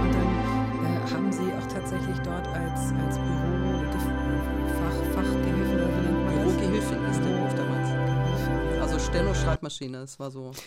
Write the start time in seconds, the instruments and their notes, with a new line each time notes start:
Already playing: sub bass A1, ambient pad A2 A3 B3 C4 G4, synth texture C6
0.81 sub bass C2, synth drone C3, ambient pad C3, synth texture G6
0.94 ambient pad G3
1.67 ambient pad D4
2.04 ambient pad B4
2.79 ambient pad E4
7.39 sub bass A1, ambient pad A2
7.73 ambient pad A3
7.83 ambient pad G4
8.28 ambient pad C4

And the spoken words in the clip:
Und dann äh, haben Sie auch tatsächlich dort als, als Büro Fach, Fachgehilfin oder wie nennt man das? Bürogehilfin hieß der Büro- Beruf damals. Gehilfin, ja. Also Steno-Schreibmaschine, das war so,